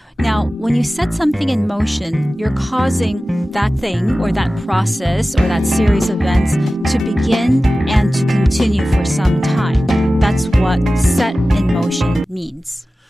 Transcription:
0.19 slap bass D2, tine electric piano F3 A3 C4 E4 G4
0.52 muted slap bass stroke
0.70 slap bass D3
0.84 muted slap bass stroke
1.01 slap bass A1
1.16 muted slap bass stroke
1.33 slap bass G2
1.80 slap bass D2
2.13 slap bass D3, tine electric piano F3 A3 C4 E4 G4
2.45 slap bass C2
2.64 muted slap bass stroke
2.78 slap bass F2, tine electric piano G#3 A#3 C4 D#4 G4
3.11 muted slap bass stroke
3.29 slap bass F3
3.43 muted slap bass stroke
3.62 slap bass C2
3.77 muted slap bass stroke
3.93 slap bass A#2
4.08 slap bass A1, tine electric piano F3 A3 C4 C#4 G4
4.40 slap bass A1
4.73 slap bass A2
5.05 slap bass G1
5.23 muted slap bass stroke
5.37 slap bass D2, tine electric piano F3 A3 C4 E4 G4, clean electric guitar F3 C4 E4 G4, kick, crash
5.57 muted clean electric guitar stroke
5.70 clean electric guitar F3 C4 E4 G4, closed hi-hat
5.86 slap bass A1, tine electric piano F3 A3 C4 E4 A4, muted clean electric guitar stroke, kick
6.02 snare, closed hi-hat
6.20 slap bass D2, muted clean electric guitar stroke
6.34 clean electric guitar F3 C4 E4 G4, kick, closed hi-hat
6.52 slap bass D3, tine electric piano F3 A3 C4 E4 G4
6.66 muted clean electric guitar stroke, closed hi-hat
6.84 slap bass D2, clean electric guitar F3 C4 E4 G4
7.00 tine electric piano F3 A3 C4 E4 G4, closed hi-hat
7.16 slap bass D2, snare
7.32 clean electric guitar F3 C4 E4 G4, snare, closed hi-hat
7.48 slap bass C3, muted clean electric guitar stroke, snare
7.64 clean electric guitar F3 C4 E4 G4, tine electric piano F3 A3 C4 E4 G4, kick, closed hi-hat
7.80 slap bass D2, muted clean electric guitar stroke
7.96 slap bass C3, kick, closed hi-hat
8.14 tine electric piano F3 A3 C4 E4 G4, muted clean electric guitar stroke
8.28 clean electric guitar F3 C4 E4 G4, closed hi-hat
8.46 slap bass D2, muted clean electric guitar stroke, kick
8.60 snare, closed hi-hat
8.78 slap bass D2, tine electric piano F3 A3 C4 E4 A4, muted clean electric guitar stroke
8.92 clean electric guitar F3 C4 E4 G4, kick, closed hi-hat
9.10 slap bass D3, muted clean electric guitar stroke
9.25 tine electric piano F3 A3 C4 E4 A4, muted clean electric guitar stroke, kick, closed hi-hat
9.43 slap bass D3, clean electric guitar F3 C4 E4 G4
9.57 slap bass C3, muted clean electric guitar stroke, closed hi-hat
9.74 kick, snare
9.89 slap bass D2, clean electric guitar F3 C4 E4 G4, tine electric piano F3 A3 C4 E4 A4, snare, closed hi-hat
10.08 muted clean electric guitar stroke
10.21 slap bass C2, clean electric guitar F3 C4 E4 G4, kick, open hi-hat
10.39 muted clean electric guitar stroke
10.53 slap bass A#1, tine electric piano F3 C4 C#4 D#4 G#4, clean electric guitar C#4 D#4 G#4 C5, kick, closed hi-hat
10.72 muted clean electric guitar stroke
10.86 clean electric guitar C#4 D#4 G#4 C5, closed hi-hat
11.03 slap bass F2, tine electric piano F3 C4 C#4 D#4 G4, muted clean electric guitar stroke, kick
11.18 snare, closed hi-hat
11.35 slap bass A#1, muted clean electric guitar stroke
11.50 clean electric guitar C#4 D#4 G#4 C5, kick, closed hi-hat
11.69 slap bass A#2, tine electric piano F3 C4 C#4 D#4 G#4, muted clean electric guitar stroke
11.82 muted clean electric guitar stroke, closed hi-hat
12.01 slap bass A#1, clean electric guitar C#4 D#4 G#4 C5
12.15 tine electric piano F3 C4 C#4 D#4 A#4, closed hi-hat

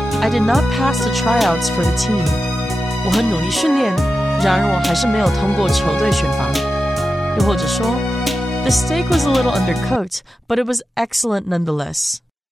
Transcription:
Already playing: steel-string acoustic guitar C#3 C#4 D#4 G#4, grand piano C#3 G#3, flugelhorn G#4, string section C#5 G#5 D#6, violin section G#5
0.11 fingered electric bass F#1, grand piano G#3, steel-string acoustic guitar C#4, snare, open hi-hat
0.55 fingered electric bass B1, steel-string acoustic guitar B2, grand piano B2, string section B4 D#5 F#5, flugelhorn B4, violin section B5, kick, open hi-hat
0.98 steel-string acoustic guitar B3, grand piano F#4, flugelhorn B4, open hi-hat
1.41 steel-string acoustic guitar D#4, grand piano D#4, snare, open hi-hat
1.83 fingered electric bass B1, grand piano F#4, steel-string acoustic guitar B4, kick, open hi-hat
2.19 violin section E6
2.26 grand piano D#4, steel-string acoustic guitar D#4, violin section D#6, kick, open hi-hat
2.69 fingered electric bass B1, steel-string acoustic guitar B3, grand piano F#4, violin section B5, open hi-hat
2.91 open hi-hat
3.12 steel-string acoustic guitar D#4, grand piano D#4, snare, open hi-hat
3.54 steel-string acoustic guitar B3, grand piano F#4, flugelhorn C#5, snare, open hi-hat
3.97 fingered electric bass C#2, steel-string acoustic guitar C#3, grand piano C#3, string section G#4 C#5 F5 C#6, flugelhorn D#5, violin section A#5, kick, open hi-hat
4.40 steel-string acoustic guitar C#4, grand piano F4, flugelhorn F5, open hi-hat
4.83 grand piano C#4, steel-string acoustic guitar F4, violin section G#5, snare, open hi-hat
5.25 fingered electric bass C#2, grand piano F4, steel-string acoustic guitar G#4, flugelhorn B4, kick, open hi-hat
5.67 steel-string acoustic guitar F4, grand piano G#4, flugelhorn C#5, kick, open hi-hat
6.11 fingered electric bass C#2, steel-string acoustic guitar C#4, grand piano F4, kick, open hi-hat
6.33 open hi-hat
6.53 steel-string acoustic guitar F4, grand piano G#4, flugelhorn D#5, snare, open hi-hat
6.96 fingered electric bass F#1, steel-string acoustic guitar C#4, grand piano F4, snare, open hi-hat
7.39 fingered electric bass B1, steel-string acoustic guitar B2, grand piano B2, string section B4 D#5 F#5 D#6, flugelhorn C#5, violin section F#5, kick, open hi-hat
7.62 open hi-hat
7.82 steel-string acoustic guitar B3, grand piano F#4, flugelhorn B4, open hi-hat
8.25 grand piano D#4, steel-string acoustic guitar D#4, snare, open hi-hat
8.68 fingered electric bass B1, grand piano F#4, steel-string acoustic guitar B4, kick, open hi-hat
9.11 grand piano D#4, steel-string acoustic guitar D#4, violin section G#5, kick, snare, open hi-hat
9.35 snare
9.53 fingered electric bass B1, steel-string acoustic guitar B3, grand piano F#4, open hi-hat
9.76 open hi-hat, high tom

